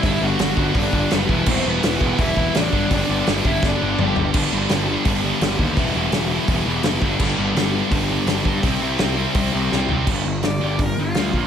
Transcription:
<<
  \new Staff \with { instrumentName = "Overdriven electric guitar" } { \time 4/4 \key g \major \tempo 4 = 167 <e' e''>8 <fis' fis''>4. <d' d''>4 <b b'>4 | <c' c''>8 <b b'>8 <b b'>4 <e' e''>4 <d' d''>4 | <d' d''>4 r8 <e' e''>8 <d' d''>4 <g' g''>8. r16 | r1 |
r1 | r1 | r1 | \key c \major r4 d''8 d''8 bes'8 f'4. | }
  \new Staff \with { instrumentName = "Distorted electric guitar" } { \clef bass \time 4/4 \key g \major <g, d g b d'>8 <g, d g b d'>8 <g, d g b d'>8 <g, d g b d'>8 <g, d g b d'>8 <g, d g b d'>8 <g, d g b d'>8 <e g b e'>8 | <e g b e'>8 <e g b e'>8 <e g b e'>8 <e g b e'>8 <e g b e'>8 <e g b e'>8 <e g b e'>8 <g, d g b d'>8 | <g, d g b d'>8 <g, d g b d'>8 <g, d g b d'>8 <g, d g b d'>8 <g, d g b d'>8 <g, d g b d'>8 <g, d g b d'>8 <g, d g b d'>8 | <g, d g b d'>8 <g, d g b d'>8 <g, d g b d'>8 <g, d g b d'>8 <g, d g b d'>8 <g, d g b d'>8 <g, d g b d'>8 <g, d g b d'>8 |
<e g b e'>8 <e g b e'>8 <e g b e'>8 <e g b e'>8 <e g b e'>8 <e g b e'>8 <e g b e'>8 <g, d g b d'>8 | <g, d g b d'>8 <g, d g b d'>8 <g, d g b d'>8 <g, d g b d'>8 <g, d g b d'>8 <g, d g b d'>8 <g, d g b d'>8 <g, d g b d'>8 | <c g c' e'>8 <c g c' e'>8 <c g c' e'>8 <c g c' e'>8 <c g c' e'>8 <c g c' e'>8 <c g c' e'>8 <c g c' e'>8 | \key c \major <g, d g>8 <g, d>8 <g, d>8 <g, d g>8 <g, d>8 <g, d>8 <g, d g>8 <bes, d f>8 | }
  \new Staff \with { instrumentName = "Distorted electric guitar" } { \clef bass \time 4/4 \key g \major <g, d g b d'>2.~ <g, d g b d'>8 <e g b e'>8~ | <e g b e'>2.~ <e g b e'>8 <g, d g b d'>8~ | <g, d g b d'>2.~ <g, d g b d'>8 r8 | <g, d g b d'>1 |
<e g b e'>2.~ <e g b e'>8 <g, d g b d'>8~ | <g, d g b d'>2.~ <g, d g b d'>8 r8 | <c g c' e'>1 | \key c \major r1 | }
  \new Staff \with { instrumentName = "Distorted electric guitar" } { \clef bass \time 4/4 \key g \major <g, d g>8 <g, d g>8 <g, d g>8 <g, d g>8 <g, d g>8 <g, d g>8 <g, d g>8 <e, b, e>8 | <e, b, e>8 <e, b, e>8 <e, b, e>8 <e, b, e>8 <e, b, e>8 <e, b, e>8 <e, b, e>8 <g, d g>8 | <g, d g>8 <g, d g>8 <g, d g>8 <g, d g>8 <g, d g>8 <g, d g>8 <g, d g>8 <g, d g>8 | <g, d g>8 <g, d g>8 <g, d g>8 <g, d g>8 <g, d g>8 <g, d g>8 <g, d g>8 <g, d g>8 |
<e, b, e>8 <e, b, e>8 <e, b, e>8 <e, b, e>8 <e, b, e>8 <e, b, e>8 <e, b, e>8 <g, d g>8 | <g, d g>8 <g, d g>8 <g, d g>8 <g, d g>8 <g, d g>8 <g, d g>8 <g, d g>8 <g, d g>8 | <c g c'>8 <c g c'>8 <c g c'>8 <c g c'>8 <c g c'>8 <c g c'>8 <c g c'>8 <c g c'>8 | \key c \major <g, d g>8 <g, d>8 <g, d>8 <g, d g>8 <g, d>8 <g, d>8 <g, d g>8 <bes, f bes>8 | }
  \new Staff \with { instrumentName = "Picked electric bass" } { \clef bass \time 4/4 \key g \major g,,8 g,,8 g,,8 g,,8 g,,8 g,,8 fis,,8 e,,8 | e,,8 e,,8 e,,8 e,,8 e,,8 e,,8 a,,8 g,,8 | g,,8 g,,8 g,,8 g,,8 g,,8 g,,8 g,,8 g,,8 | g,,8 g,,8 g,,4 g,,4 g,,8 ees,8 |
e,,8 e,,8 e,,4 e,,8 e,,8 fis,,8 g,,8 | g,,8 g,,8 g,,4 g,,4 g,,8 g,8 | c,8 c,8 c,4 c,8 c,8 c,8 c,8 | \key c \major g,,8 g,,8 g,,8 g,,8 g,,8 g,,8 d,8 bes,,8 | }
  \new DrumStaff \with { instrumentName = "Drums" } \drummode { \time 4/4 <hho bd>4 <hho sn>8 bd8 <hho bd>8 bd8 <hho sn>8 bd8 | <cymc bd>4 <hho sn>8 bd8 <hho bd>8 bd8 <hho sn>8 bd8 | <hho bd>4 <hho sn>8 bd8 <bd sn>4 toml8 tomfh8 | <cymc bd>4 <hho sn>4 <hho bd>4 <hho sn>8 bd8 |
<hho bd>4 <hho sn>4 <hho bd>4 <hho sn>8 bd8 | <cymc bd>4 <hho sn>4 <hho bd>4 <hho sn>8 bd8 | <hho bd>4 <hho sn>4 <hho bd>4 sn8 tomfh8 | <cymc bd>4 <hho sn>4 <hho bd>4 <hho sn>8 bd8 | }
>>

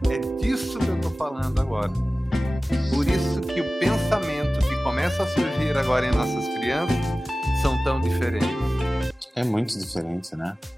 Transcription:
<<
  \new Staff \with { instrumentName = "Lead electric guitar" } { \time 4/4 \key d \dorian \tempo 4 = 79 a''8 r2. r8 | r8 d''4. d''8 d''8 d''8 d''8 | g''4. a''2~ a''8 | }
  \new Staff \with { instrumentName = "Electric slide guitar" } { \time 4/4 \key d \dorian r1 | r1 | r2. g'8 a'16 c''16 | }
  \new Staff \with { instrumentName = "Reed electric piano" } { \time 4/4 \key d \dorian <c' e' g' b'>1 | <c' e' f' a'>1 | <c' e' f' a'>2~ <c' e' f' a'>8 <c' e' f' a'>4. | }
  \new Staff \with { instrumentName = "Clean electric guitar" } { \time 4/4 \key d \dorian r4 <a, g c' e'>8 r4. <a, g c' e'>8 <g c' e'>8 | <d c' f' a'>8 r8 <d c' f' a'>8 r4. <d c' f' a'>8 r8 | r4 <d c' f' a'>8 r4. <d c' f' a'>8 <c' f' a'>8 | }
  \new Staff \with { instrumentName = "Fingered electric bass" } { \clef bass \time 4/4 \key d \dorian a,,8 r8 e,8 r16 g,,8. b,,8 c,8 d,8 | d,8 r8 a,,8 r16 c,8. f,8. a,,8. | d,8 r8 a,,8 r16 c,8. f,8. b,,8. | }
  \new DrumStaff \with { instrumentName = "Drums" } \drummode { \time 4/4 <hh bd>8 <hh bd>8 <hh sn>8 hh8 <hh bd>8 hh8 sn8 sn16 sn16 | <hh bd>8 hh8 <hh sn>8 hh8 <hh bd>8 hh8 <hh sn>8 hh8 | <hh bd>8 hh8 <hh sn>8 hh8 <hh bd>8 hh8 <hh sn>8 hh8 | }
>>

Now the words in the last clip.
É disso que eu estou falando uhum. agora. Por isso que o pensamento que começa a surgir agora em nossas crianças são tão diferentes. É muito diferente, né?